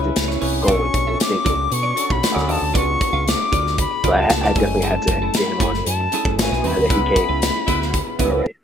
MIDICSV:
0, 0, Header, 1, 8, 480
1, 0, Start_track
1, 0, Tempo, 517688
1, 630, Time_signature, 4, 2, 24, 8
1, 7852, End_track
2, 0, Start_track
2, 0, Title_t, "Flute"
2, 0, Program_c, 0, 73
2, 583, Note_on_c, 0, 84, 83
2, 647, Note_on_c, 0, 85, 111
2, 661, Note_off_c, 0, 84, 0
2, 1119, Note_off_c, 0, 85, 0
2, 1131, Note_on_c, 0, 86, 109
2, 1607, Note_on_c, 0, 85, 118
2, 1621, Note_off_c, 0, 86, 0
2, 1965, Note_on_c, 0, 83, 102
2, 1979, Note_off_c, 0, 85, 0
2, 2327, Note_on_c, 0, 81, 100
2, 2341, Note_off_c, 0, 83, 0
2, 2553, Note_off_c, 0, 81, 0
2, 2559, Note_on_c, 0, 85, 104
2, 3047, Note_on_c, 0, 86, 108
2, 3060, Note_off_c, 0, 85, 0
2, 3519, Note_off_c, 0, 86, 0
2, 3527, Note_on_c, 0, 83, 106
2, 3888, Note_on_c, 0, 81, 91
2, 3901, Note_off_c, 0, 83, 0
2, 4248, Note_on_c, 0, 80, 93
2, 4262, Note_off_c, 0, 81, 0
2, 4484, Note_on_c, 0, 81, 101
2, 4498, Note_off_c, 0, 80, 0
2, 4974, Note_on_c, 0, 83, 94
2, 4988, Note_off_c, 0, 81, 0
2, 5443, Note_off_c, 0, 83, 0
2, 5452, Note_on_c, 0, 81, 106
2, 5889, Note_off_c, 0, 81, 0
2, 5947, Note_on_c, 0, 80, 93
2, 6185, Note_on_c, 0, 83, 102
2, 6199, Note_off_c, 0, 80, 0
2, 7851, Note_off_c, 0, 83, 0
2, 7852, End_track
3, 0, Start_track
3, 0, Title_t, "Clean electric guitar"
3, 0, Program_c, 1, 27
3, 20, Note_on_c, 1, 76, 60
3, 21, Note_on_c, 1, 71, 53
3, 29, Note_on_c, 1, 64, 48
3, 132, Note_off_c, 1, 64, 0
3, 134, Note_off_c, 1, 71, 0
3, 145, Note_off_c, 1, 76, 0
3, 260, Note_on_c, 1, 73, 66
3, 267, Note_on_c, 1, 71, 60
3, 272, Note_on_c, 1, 64, 49
3, 365, Note_off_c, 1, 64, 0
3, 368, Note_off_c, 1, 71, 0
3, 374, Note_off_c, 1, 73, 0
3, 376, Note_on_c, 1, 64, 73
3, 379, Note_on_c, 1, 71, 84
3, 385, Note_on_c, 1, 73, 86
3, 490, Note_off_c, 1, 73, 0
3, 497, Note_off_c, 1, 71, 0
3, 540, Note_off_c, 1, 64, 0
3, 622, Note_on_c, 1, 66, 80
3, 629, Note_on_c, 1, 69, 94
3, 633, Note_on_c, 1, 74, 97
3, 737, Note_off_c, 1, 74, 0
3, 745, Note_off_c, 1, 69, 0
3, 783, Note_off_c, 1, 66, 0
3, 994, Note_on_c, 1, 76, 72
3, 999, Note_on_c, 1, 69, 65
3, 1001, Note_on_c, 1, 66, 56
3, 1098, Note_off_c, 1, 66, 0
3, 1105, Note_off_c, 1, 69, 0
3, 1115, Note_off_c, 1, 76, 0
3, 1342, Note_on_c, 1, 66, 89
3, 1348, Note_on_c, 1, 69, 96
3, 1353, Note_on_c, 1, 74, 103
3, 1444, Note_off_c, 1, 74, 0
3, 1450, Note_off_c, 1, 69, 0
3, 1503, Note_off_c, 1, 66, 0
3, 1697, Note_on_c, 1, 74, 66
3, 1703, Note_on_c, 1, 69, 57
3, 1708, Note_on_c, 1, 66, 54
3, 1803, Note_off_c, 1, 66, 0
3, 1810, Note_off_c, 1, 69, 0
3, 1814, Note_on_c, 1, 66, 81
3, 1815, Note_off_c, 1, 74, 0
3, 1821, Note_on_c, 1, 69, 86
3, 1826, Note_on_c, 1, 74, 82
3, 1927, Note_off_c, 1, 74, 0
3, 1934, Note_off_c, 1, 69, 0
3, 1979, Note_off_c, 1, 66, 0
3, 2175, Note_on_c, 1, 74, 65
3, 2181, Note_on_c, 1, 69, 57
3, 2186, Note_on_c, 1, 66, 53
3, 2285, Note_off_c, 1, 66, 0
3, 2292, Note_off_c, 1, 69, 0
3, 2295, Note_off_c, 1, 74, 0
3, 2296, Note_on_c, 1, 66, 88
3, 2303, Note_on_c, 1, 69, 86
3, 2306, Note_on_c, 1, 74, 90
3, 2413, Note_off_c, 1, 74, 0
3, 2418, Note_off_c, 1, 69, 0
3, 2460, Note_off_c, 1, 66, 0
3, 2535, Note_on_c, 1, 65, 88
3, 2539, Note_on_c, 1, 71, 89
3, 2544, Note_on_c, 1, 74, 108
3, 2649, Note_off_c, 1, 74, 0
3, 2652, Note_off_c, 1, 71, 0
3, 2699, Note_off_c, 1, 65, 0
3, 2903, Note_on_c, 1, 77, 78
3, 2910, Note_on_c, 1, 71, 61
3, 2913, Note_on_c, 1, 65, 58
3, 3016, Note_off_c, 1, 65, 0
3, 3019, Note_off_c, 1, 71, 0
3, 3029, Note_off_c, 1, 77, 0
3, 3262, Note_on_c, 1, 65, 80
3, 3270, Note_on_c, 1, 71, 94
3, 3276, Note_on_c, 1, 74, 104
3, 3379, Note_off_c, 1, 74, 0
3, 3383, Note_off_c, 1, 71, 0
3, 3423, Note_off_c, 1, 65, 0
3, 3744, Note_on_c, 1, 65, 90
3, 3749, Note_on_c, 1, 71, 93
3, 3753, Note_on_c, 1, 74, 87
3, 3862, Note_off_c, 1, 71, 0
3, 3862, Note_off_c, 1, 74, 0
3, 3864, Note_off_c, 1, 65, 0
3, 3865, Note_on_c, 1, 77, 62
3, 3873, Note_on_c, 1, 71, 54
3, 3875, Note_on_c, 1, 65, 49
3, 3979, Note_off_c, 1, 65, 0
3, 3984, Note_off_c, 1, 71, 0
3, 3991, Note_off_c, 1, 77, 0
3, 4112, Note_on_c, 1, 74, 65
3, 4119, Note_on_c, 1, 71, 50
3, 4121, Note_on_c, 1, 65, 51
3, 4223, Note_on_c, 1, 57, 90
3, 4225, Note_off_c, 1, 65, 0
3, 4229, Note_on_c, 1, 64, 86
3, 4232, Note_off_c, 1, 71, 0
3, 4234, Note_off_c, 1, 74, 0
3, 4236, Note_on_c, 1, 68, 98
3, 4340, Note_off_c, 1, 68, 0
3, 4347, Note_off_c, 1, 64, 0
3, 4383, Note_off_c, 1, 57, 0
3, 4473, Note_on_c, 1, 57, 79
3, 4481, Note_on_c, 1, 64, 77
3, 4486, Note_on_c, 1, 68, 100
3, 4584, Note_off_c, 1, 68, 0
3, 4592, Note_off_c, 1, 64, 0
3, 4628, Note_off_c, 1, 57, 0
3, 4839, Note_on_c, 1, 69, 80
3, 4847, Note_on_c, 1, 64, 70
3, 4850, Note_on_c, 1, 57, 63
3, 4953, Note_off_c, 1, 57, 0
3, 4956, Note_off_c, 1, 64, 0
3, 4958, Note_off_c, 1, 69, 0
3, 5201, Note_on_c, 1, 57, 96
3, 5205, Note_on_c, 1, 64, 90
3, 5210, Note_on_c, 1, 68, 104
3, 5317, Note_off_c, 1, 68, 0
3, 5326, Note_off_c, 1, 64, 0
3, 5353, Note_off_c, 1, 57, 0
3, 5688, Note_on_c, 1, 57, 83
3, 5692, Note_on_c, 1, 64, 99
3, 5697, Note_on_c, 1, 68, 95
3, 5798, Note_off_c, 1, 64, 0
3, 5798, Note_off_c, 1, 68, 0
3, 5800, Note_off_c, 1, 57, 0
3, 5801, Note_on_c, 1, 69, 66
3, 5809, Note_on_c, 1, 64, 61
3, 5812, Note_on_c, 1, 57, 53
3, 5919, Note_off_c, 1, 69, 0
3, 5922, Note_off_c, 1, 57, 0
3, 5923, Note_off_c, 1, 64, 0
3, 6047, Note_on_c, 1, 68, 58
3, 6051, Note_on_c, 1, 66, 59
3, 6059, Note_on_c, 1, 60, 47
3, 6146, Note_off_c, 1, 60, 0
3, 6156, Note_off_c, 1, 66, 0
3, 6157, Note_on_c, 1, 60, 92
3, 6159, Note_off_c, 1, 68, 0
3, 6167, Note_on_c, 1, 66, 100
3, 6170, Note_on_c, 1, 68, 101
3, 6270, Note_off_c, 1, 68, 0
3, 6279, Note_off_c, 1, 66, 0
3, 6311, Note_off_c, 1, 60, 0
3, 6403, Note_on_c, 1, 59, 75
3, 6408, Note_on_c, 1, 64, 83
3, 6412, Note_on_c, 1, 68, 73
3, 6511, Note_off_c, 1, 68, 0
3, 6517, Note_off_c, 1, 64, 0
3, 6554, Note_off_c, 1, 59, 0
3, 6756, Note_on_c, 1, 71, 71
3, 6763, Note_on_c, 1, 64, 63
3, 6764, Note_on_c, 1, 59, 56
3, 6870, Note_off_c, 1, 59, 0
3, 6876, Note_off_c, 1, 64, 0
3, 6877, Note_off_c, 1, 71, 0
3, 7123, Note_on_c, 1, 59, 93
3, 7130, Note_on_c, 1, 64, 90
3, 7135, Note_on_c, 1, 68, 98
3, 7230, Note_off_c, 1, 68, 0
3, 7237, Note_off_c, 1, 64, 0
3, 7275, Note_off_c, 1, 59, 0
3, 7592, Note_on_c, 1, 59, 78
3, 7601, Note_on_c, 1, 64, 82
3, 7603, Note_on_c, 1, 68, 97
3, 7709, Note_off_c, 1, 68, 0
3, 7710, Note_off_c, 1, 64, 0
3, 7713, Note_on_c, 1, 71, 60
3, 7715, Note_off_c, 1, 59, 0
3, 7721, Note_on_c, 1, 64, 55
3, 7726, Note_on_c, 1, 59, 46
3, 7834, Note_off_c, 1, 59, 0
3, 7836, Note_off_c, 1, 71, 0
3, 7838, Note_off_c, 1, 64, 0
3, 7852, End_track
4, 0, Start_track
4, 0, Title_t, "Horn section"
4, 0, Program_c, 2, 61
4, 6389, Note_on_c, 2, 64, 86
4, 6390, Note_on_c, 2, 71, 100
4, 6391, Note_on_c, 2, 56, 91
4, 6493, Note_off_c, 2, 64, 0
4, 6493, Note_off_c, 2, 71, 0
4, 6494, Note_off_c, 2, 56, 0
4, 7109, Note_on_c, 2, 71, 113
4, 7112, Note_on_c, 2, 64, 100
4, 7114, Note_on_c, 2, 56, 84
4, 7417, Note_off_c, 2, 71, 0
4, 7419, Note_off_c, 2, 64, 0
4, 7420, Note_off_c, 2, 56, 0
4, 7852, End_track
5, 0, Start_track
5, 0, Title_t, "Tine electric piano"
5, 0, Program_c, 3, 4
5, 0, Control_c, 3, 64, 127
5, 0, Note_on_c, 3, 61, 90
5, 0, Note_on_c, 3, 64, 77
5, 0, Note_on_c, 3, 68, 71
5, 0, Note_on_c, 3, 71, 96
5, 238, Note_off_c, 3, 61, 0
5, 240, Note_off_c, 3, 64, 0
5, 244, Note_off_c, 3, 68, 0
5, 245, Note_off_c, 3, 71, 0
5, 382, Note_on_c, 3, 61, 78
5, 387, Note_on_c, 3, 64, 76
5, 394, Note_on_c, 3, 68, 70
5, 396, Note_on_c, 3, 71, 88
5, 552, Note_off_c, 3, 61, 0
5, 555, Note_off_c, 3, 64, 0
5, 559, Note_off_c, 3, 68, 0
5, 560, Note_off_c, 3, 71, 0
5, 623, Note_on_c, 3, 61, 76
5, 629, Note_on_c, 3, 62, 67
5, 632, Note_on_c, 3, 66, 67
5, 635, Note_on_c, 3, 69, 89
5, 644, Control_c, 3, 64, 0
5, 803, Control_c, 3, 64, 127
5, 1292, Note_off_c, 3, 61, 0
5, 1295, Note_off_c, 3, 62, 0
5, 1296, Note_off_c, 3, 66, 0
5, 1298, Note_off_c, 3, 69, 0
5, 1829, Note_on_c, 3, 62, 68
5, 1830, Note_on_c, 3, 61, 64
5, 1834, Note_on_c, 3, 66, 69
5, 1840, Note_on_c, 3, 69, 71
5, 2162, Note_off_c, 3, 62, 0
5, 2163, Note_off_c, 3, 61, 0
5, 2165, Note_off_c, 3, 66, 0
5, 2168, Note_off_c, 3, 69, 0
5, 2309, Note_on_c, 3, 61, 66
5, 2313, Note_on_c, 3, 62, 63
5, 2315, Note_on_c, 3, 66, 67
5, 2321, Note_on_c, 3, 69, 72
5, 2476, Note_off_c, 3, 61, 0
5, 2478, Note_off_c, 3, 62, 0
5, 2479, Note_off_c, 3, 66, 0
5, 2482, Note_off_c, 3, 69, 0
5, 2554, Note_on_c, 3, 59, 85
5, 2556, Note_on_c, 3, 62, 68
5, 2556, Note_on_c, 3, 65, 68
5, 2563, Note_on_c, 3, 66, 69
5, 2564, Control_c, 3, 64, 0
5, 2614, Note_off_c, 3, 66, 0
5, 2623, Note_on_c, 3, 68, 83
5, 2730, Control_c, 3, 64, 127
5, 3217, Note_off_c, 3, 59, 0
5, 3218, Note_off_c, 3, 62, 0
5, 3218, Note_off_c, 3, 65, 0
5, 3252, Note_off_c, 3, 68, 0
5, 3745, Note_on_c, 3, 59, 71
5, 3751, Note_on_c, 3, 62, 60
5, 3755, Note_on_c, 3, 65, 64
5, 3760, Note_on_c, 3, 68, 72
5, 4080, Note_off_c, 3, 59, 0
5, 4083, Note_off_c, 3, 62, 0
5, 4086, Note_off_c, 3, 65, 0
5, 4088, Note_off_c, 3, 68, 0
5, 4220, Note_on_c, 3, 57, 80
5, 4228, Note_on_c, 3, 61, 75
5, 4229, Note_on_c, 3, 64, 65
5, 4230, Note_on_c, 3, 56, 89
5, 4245, Control_c, 3, 64, 0
5, 4384, Control_c, 3, 64, 127
5, 4994, Note_off_c, 3, 57, 0
5, 4998, Note_off_c, 3, 61, 0
5, 4998, Note_off_c, 3, 64, 0
5, 4999, Note_off_c, 3, 56, 0
5, 5671, Note_on_c, 3, 57, 72
5, 5675, Note_on_c, 3, 61, 72
5, 5678, Note_on_c, 3, 64, 65
5, 5684, Note_on_c, 3, 68, 75
5, 5911, Note_off_c, 3, 57, 0
5, 5913, Note_off_c, 3, 64, 0
5, 5914, Note_off_c, 3, 61, 0
5, 5918, Note_off_c, 3, 68, 0
5, 5921, Note_on_c, 3, 59, 83
5, 5921, Note_on_c, 3, 60, 70
5, 5924, Note_on_c, 3, 64, 72
5, 5925, Control_c, 3, 64, 0
5, 5932, Note_on_c, 3, 66, 81
5, 6072, Control_c, 3, 64, 127
5, 6108, Note_off_c, 3, 59, 0
5, 6108, Note_off_c, 3, 60, 0
5, 6110, Note_off_c, 3, 64, 0
5, 6114, Note_off_c, 3, 66, 0
5, 6164, Note_on_c, 3, 59, 66
5, 6167, Note_on_c, 3, 64, 65
5, 6168, Note_on_c, 3, 60, 67
5, 6173, Note_on_c, 3, 68, 77
5, 6324, Note_off_c, 3, 59, 0
5, 6326, Note_off_c, 3, 60, 0
5, 6326, Note_off_c, 3, 64, 0
5, 6329, Note_off_c, 3, 68, 0
5, 6400, Note_on_c, 3, 59, 75
5, 6402, Control_c, 3, 64, 0
5, 6403, Note_on_c, 3, 61, 78
5, 6404, Note_on_c, 3, 64, 77
5, 6408, Note_on_c, 3, 68, 87
5, 6576, Control_c, 3, 64, 127
5, 7062, Note_off_c, 3, 59, 0
5, 7063, Note_off_c, 3, 61, 0
5, 7064, Note_off_c, 3, 64, 0
5, 7066, Note_off_c, 3, 68, 0
5, 7591, Note_on_c, 3, 59, 86
5, 7597, Note_on_c, 3, 61, 80
5, 7600, Note_on_c, 3, 64, 81
5, 7602, Note_on_c, 3, 71, 85
5, 7852, Note_off_c, 3, 59, 0
5, 7852, Note_off_c, 3, 61, 0
5, 7852, Note_off_c, 3, 64, 0
5, 7852, Note_off_c, 3, 71, 0
5, 7852, End_track
6, 0, Start_track
6, 0, Title_t, "Fingered electric bass"
6, 0, Program_c, 4, 33
6, 0, Note_on_c, 4, 37, 93
6, 99, Note_off_c, 4, 37, 0
6, 154, Note_on_c, 4, 37, 86
6, 343, Note_off_c, 4, 37, 0
6, 388, Note_on_c, 4, 36, 92
6, 579, Note_off_c, 4, 36, 0
6, 633, Note_on_c, 4, 35, 107
6, 822, Note_off_c, 4, 35, 0
6, 872, Note_on_c, 4, 35, 84
6, 1061, Note_off_c, 4, 35, 0
6, 1355, Note_on_c, 4, 37, 100
6, 1543, Note_off_c, 4, 37, 0
6, 1590, Note_on_c, 4, 47, 102
6, 1780, Note_off_c, 4, 47, 0
6, 1953, Note_on_c, 4, 35, 91
6, 2047, Note_off_c, 4, 35, 0
6, 2189, Note_on_c, 4, 38, 88
6, 2310, Note_off_c, 4, 38, 0
6, 2310, Note_on_c, 4, 39, 95
6, 2405, Note_off_c, 4, 39, 0
6, 2426, Note_on_c, 4, 38, 76
6, 2523, Note_off_c, 4, 38, 0
6, 2552, Note_on_c, 4, 37, 98
6, 2741, Note_off_c, 4, 37, 0
6, 2900, Note_on_c, 4, 37, 99
6, 3094, Note_off_c, 4, 37, 0
6, 3269, Note_on_c, 4, 38, 94
6, 3554, Note_off_c, 4, 38, 0
6, 3749, Note_on_c, 4, 37, 89
6, 3939, Note_off_c, 4, 37, 0
6, 3989, Note_on_c, 4, 37, 86
6, 4179, Note_off_c, 4, 37, 0
6, 4225, Note_on_c, 4, 30, 94
6, 4607, Note_off_c, 4, 30, 0
6, 4710, Note_on_c, 4, 30, 94
6, 4900, Note_off_c, 4, 30, 0
6, 5197, Note_on_c, 4, 30, 95
6, 5385, Note_off_c, 4, 30, 0
6, 5437, Note_on_c, 4, 42, 101
6, 5624, Note_off_c, 4, 42, 0
6, 5800, Note_on_c, 4, 30, 90
6, 5916, Note_off_c, 4, 30, 0
6, 5916, Note_on_c, 4, 32, 91
6, 6009, Note_off_c, 4, 32, 0
6, 6038, Note_on_c, 4, 35, 99
6, 6130, Note_off_c, 4, 35, 0
6, 6159, Note_on_c, 4, 39, 102
6, 6251, Note_off_c, 4, 39, 0
6, 6286, Note_on_c, 4, 38, 76
6, 6375, Note_off_c, 4, 38, 0
6, 6400, Note_on_c, 4, 37, 104
6, 6587, Note_off_c, 4, 37, 0
6, 6761, Note_on_c, 4, 37, 106
6, 6948, Note_off_c, 4, 37, 0
6, 7122, Note_on_c, 4, 38, 93
6, 7403, Note_off_c, 4, 38, 0
6, 7601, Note_on_c, 4, 37, 90
6, 7788, Note_off_c, 4, 37, 0
6, 7852, End_track
7, 0, Start_track
7, 0, Title_t, "Muted clean electric guitar strokes"
7, 501, Note_on_c, 9, 29, 40
7, 594, Note_off_c, 9, 29, 0
7, 748, Note_on_c, 9, 29, 39
7, 841, Note_off_c, 9, 29, 0
7, 865, Note_on_c, 9, 29, 43
7, 958, Note_off_c, 9, 29, 0
7, 1109, Note_on_c, 9, 29, 39
7, 1202, Note_off_c, 9, 29, 0
7, 1226, Note_on_c, 9, 29, 39
7, 1318, Note_off_c, 9, 29, 0
7, 1455, Note_on_c, 9, 29, 53
7, 1548, Note_off_c, 9, 29, 0
7, 1574, Note_on_c, 9, 29, 50
7, 1667, Note_off_c, 9, 29, 0
7, 1938, Note_on_c, 9, 29, 46
7, 2031, Note_off_c, 9, 29, 0
7, 2062, Note_on_c, 9, 29, 36
7, 2154, Note_off_c, 9, 29, 0
7, 2424, Note_on_c, 9, 29, 45
7, 2517, Note_off_c, 9, 29, 0
7, 2661, Note_on_c, 9, 29, 38
7, 2753, Note_off_c, 9, 29, 0
7, 2782, Note_on_c, 9, 29, 48
7, 2874, Note_off_c, 9, 29, 0
7, 3027, Note_on_c, 9, 29, 40
7, 3120, Note_off_c, 9, 29, 0
7, 3148, Note_on_c, 9, 29, 45
7, 3240, Note_off_c, 9, 29, 0
7, 3390, Note_on_c, 9, 29, 44
7, 3482, Note_off_c, 9, 29, 0
7, 3507, Note_on_c, 9, 29, 45
7, 3600, Note_off_c, 9, 29, 0
7, 3626, Note_on_c, 9, 29, 39
7, 3718, Note_off_c, 9, 29, 0
7, 4351, Note_on_c, 9, 29, 45
7, 4444, Note_off_c, 9, 29, 0
7, 4595, Note_on_c, 9, 29, 48
7, 4687, Note_off_c, 9, 29, 0
7, 4718, Note_on_c, 9, 29, 45
7, 4810, Note_off_c, 9, 29, 0
7, 4964, Note_on_c, 9, 29, 34
7, 5057, Note_off_c, 9, 29, 0
7, 5089, Note_on_c, 9, 29, 55
7, 5181, Note_off_c, 9, 29, 0
7, 5328, Note_on_c, 9, 29, 47
7, 5421, Note_off_c, 9, 29, 0
7, 5449, Note_on_c, 9, 29, 33
7, 5541, Note_off_c, 9, 29, 0
7, 5566, Note_on_c, 9, 29, 45
7, 5659, Note_off_c, 9, 29, 0
7, 6281, Note_on_c, 9, 29, 38
7, 6374, Note_off_c, 9, 29, 0
7, 6522, Note_on_c, 9, 29, 43
7, 6615, Note_off_c, 9, 29, 0
7, 6643, Note_on_c, 9, 29, 48
7, 6736, Note_off_c, 9, 29, 0
7, 7007, Note_on_c, 9, 29, 48
7, 7100, Note_off_c, 9, 29, 0
7, 7241, Note_on_c, 9, 29, 46
7, 7334, Note_off_c, 9, 29, 0
7, 7363, Note_on_c, 9, 29, 36
7, 7456, Note_off_c, 9, 29, 0
7, 7480, Note_on_c, 9, 29, 50
7, 7572, Note_off_c, 9, 29, 0
7, 7852, End_track
8, 0, Start_track
8, 0, Title_t, "Drums"
8, 148, Note_on_c, 9, 42, 88
8, 153, Note_on_c, 9, 38, 106
8, 240, Note_off_c, 9, 42, 0
8, 245, Note_off_c, 9, 38, 0
8, 282, Note_on_c, 9, 38, 32
8, 375, Note_off_c, 9, 38, 0
8, 385, Note_on_c, 9, 46, 74
8, 477, Note_off_c, 9, 46, 0
8, 632, Note_on_c, 9, 36, 115
8, 633, Note_on_c, 9, 42, 100
8, 725, Note_off_c, 9, 36, 0
8, 726, Note_off_c, 9, 42, 0
8, 872, Note_on_c, 9, 36, 94
8, 872, Note_on_c, 9, 42, 75
8, 964, Note_off_c, 9, 42, 0
8, 965, Note_off_c, 9, 36, 0
8, 1113, Note_on_c, 9, 42, 93
8, 1123, Note_on_c, 9, 38, 119
8, 1206, Note_off_c, 9, 42, 0
8, 1216, Note_off_c, 9, 38, 0
8, 1353, Note_on_c, 9, 36, 100
8, 1355, Note_on_c, 9, 42, 87
8, 1445, Note_off_c, 9, 36, 0
8, 1448, Note_off_c, 9, 42, 0
8, 1591, Note_on_c, 9, 42, 83
8, 1684, Note_off_c, 9, 42, 0
8, 1827, Note_on_c, 9, 42, 69
8, 1920, Note_off_c, 9, 42, 0
8, 1950, Note_on_c, 9, 36, 90
8, 2043, Note_off_c, 9, 36, 0
8, 2071, Note_on_c, 9, 42, 90
8, 2076, Note_on_c, 9, 38, 102
8, 2163, Note_off_c, 9, 42, 0
8, 2169, Note_off_c, 9, 38, 0
8, 2201, Note_on_c, 9, 38, 32
8, 2293, Note_off_c, 9, 38, 0
8, 2308, Note_on_c, 9, 46, 64
8, 2400, Note_off_c, 9, 46, 0
8, 2551, Note_on_c, 9, 36, 100
8, 2553, Note_on_c, 9, 42, 90
8, 2643, Note_off_c, 9, 36, 0
8, 2645, Note_off_c, 9, 42, 0
8, 2790, Note_on_c, 9, 36, 103
8, 2793, Note_on_c, 9, 42, 75
8, 2883, Note_off_c, 9, 36, 0
8, 2886, Note_off_c, 9, 42, 0
8, 3037, Note_on_c, 9, 42, 89
8, 3047, Note_on_c, 9, 38, 125
8, 3130, Note_off_c, 9, 42, 0
8, 3140, Note_off_c, 9, 38, 0
8, 3269, Note_on_c, 9, 36, 95
8, 3274, Note_on_c, 9, 42, 74
8, 3362, Note_off_c, 9, 36, 0
8, 3366, Note_off_c, 9, 42, 0
8, 3400, Note_on_c, 9, 38, 33
8, 3493, Note_off_c, 9, 38, 0
8, 3507, Note_on_c, 9, 42, 84
8, 3508, Note_on_c, 9, 36, 93
8, 3599, Note_off_c, 9, 42, 0
8, 3601, Note_off_c, 9, 36, 0
8, 3743, Note_on_c, 9, 42, 74
8, 3746, Note_on_c, 9, 36, 90
8, 3836, Note_off_c, 9, 42, 0
8, 3838, Note_off_c, 9, 36, 0
8, 3983, Note_on_c, 9, 42, 84
8, 3988, Note_on_c, 9, 38, 113
8, 4076, Note_off_c, 9, 42, 0
8, 4081, Note_off_c, 9, 38, 0
8, 4119, Note_on_c, 9, 38, 35
8, 4212, Note_off_c, 9, 38, 0
8, 4222, Note_on_c, 9, 46, 65
8, 4227, Note_on_c, 9, 36, 97
8, 4314, Note_off_c, 9, 46, 0
8, 4319, Note_off_c, 9, 36, 0
8, 4468, Note_on_c, 9, 42, 94
8, 4561, Note_off_c, 9, 42, 0
8, 4703, Note_on_c, 9, 42, 77
8, 4709, Note_on_c, 9, 36, 100
8, 4796, Note_off_c, 9, 42, 0
8, 4801, Note_off_c, 9, 36, 0
8, 4948, Note_on_c, 9, 42, 91
8, 4958, Note_on_c, 9, 38, 117
8, 5041, Note_off_c, 9, 42, 0
8, 5051, Note_off_c, 9, 38, 0
8, 5193, Note_on_c, 9, 36, 91
8, 5197, Note_on_c, 9, 42, 89
8, 5286, Note_off_c, 9, 36, 0
8, 5289, Note_off_c, 9, 42, 0
8, 5320, Note_on_c, 9, 38, 34
8, 5412, Note_off_c, 9, 38, 0
8, 5437, Note_on_c, 9, 42, 88
8, 5530, Note_off_c, 9, 42, 0
8, 5675, Note_on_c, 9, 42, 71
8, 5768, Note_off_c, 9, 42, 0
8, 5797, Note_on_c, 9, 36, 92
8, 5890, Note_off_c, 9, 36, 0
8, 5922, Note_on_c, 9, 42, 96
8, 5927, Note_on_c, 9, 38, 112
8, 6015, Note_off_c, 9, 42, 0
8, 6020, Note_off_c, 9, 38, 0
8, 6052, Note_on_c, 9, 38, 32
8, 6144, Note_off_c, 9, 38, 0
8, 6157, Note_on_c, 9, 46, 62
8, 6250, Note_off_c, 9, 46, 0
8, 6400, Note_on_c, 9, 36, 119
8, 6404, Note_on_c, 9, 42, 99
8, 6492, Note_off_c, 9, 36, 0
8, 6496, Note_off_c, 9, 42, 0
8, 6639, Note_on_c, 9, 36, 103
8, 6641, Note_on_c, 9, 42, 77
8, 6732, Note_off_c, 9, 36, 0
8, 6734, Note_off_c, 9, 42, 0
8, 6880, Note_on_c, 9, 42, 94
8, 6890, Note_on_c, 9, 38, 125
8, 6973, Note_off_c, 9, 42, 0
8, 6982, Note_off_c, 9, 38, 0
8, 7120, Note_on_c, 9, 36, 94
8, 7122, Note_on_c, 9, 42, 83
8, 7213, Note_off_c, 9, 36, 0
8, 7215, Note_off_c, 9, 42, 0
8, 7249, Note_on_c, 9, 38, 32
8, 7342, Note_off_c, 9, 38, 0
8, 7359, Note_on_c, 9, 42, 75
8, 7361, Note_on_c, 9, 36, 94
8, 7452, Note_off_c, 9, 42, 0
8, 7454, Note_off_c, 9, 36, 0
8, 7595, Note_on_c, 9, 42, 68
8, 7599, Note_on_c, 9, 36, 83
8, 7688, Note_off_c, 9, 42, 0
8, 7691, Note_off_c, 9, 36, 0
8, 7852, End_track
0, 0, End_of_file